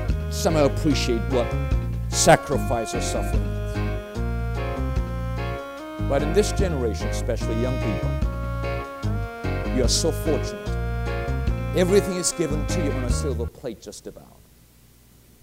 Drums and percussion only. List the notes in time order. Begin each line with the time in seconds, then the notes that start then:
0.08 kick, cross-stick, closed hi-hat
0.30 closed hi-hat
0.50 open hi-hat
0.90 closed hi-hat
1.30 closed hi-hat
1.52 closed hi-hat
1.71 kick, cross-stick, closed hi-hat
1.93 cross-stick
2.11 closed hi-hat
2.33 closed hi-hat
2.51 closed hi-hat
2.72 closed hi-hat
2.93 closed hi-hat
3.14 closed hi-hat
3.33 kick, cross-stick, closed hi-hat
3.55 closed hi-hat
3.74 cross-stick, closed hi-hat
4.15 closed hi-hat
4.55 closed hi-hat
4.77 closed hi-hat
4.96 kick, cross-stick, closed hi-hat
5.37 closed hi-hat
5.58 closed hi-hat
5.77 closed hi-hat
5.98 closed hi-hat
6.19 closed hi-hat
6.40 closed hi-hat
6.58 kick, cross-stick, closed hi-hat
6.80 closed hi-hat
7.00 closed hi-hat
7.40 closed hi-hat
7.81 closed hi-hat
8.03 closed hi-hat
8.22 kick, cross-stick, closed hi-hat
8.43 cross-stick
8.63 closed hi-hat
8.84 closed hi-hat
9.03 closed hi-hat
9.23 closed hi-hat
9.44 closed hi-hat
9.65 closed hi-hat
9.83 kick, cross-stick, closed hi-hat
10.06 closed hi-hat
10.25 cross-stick, closed hi-hat
10.66 closed hi-hat
11.06 closed hi-hat
11.28 closed hi-hat
11.47 kick, cross-stick, closed hi-hat
11.88 closed hi-hat
12.09 closed hi-hat
12.28 closed hi-hat
12.48 closed hi-hat
12.70 closed hi-hat
12.91 closed hi-hat
13.09 kick, cross-stick, closed hi-hat
13.30 closed hi-hat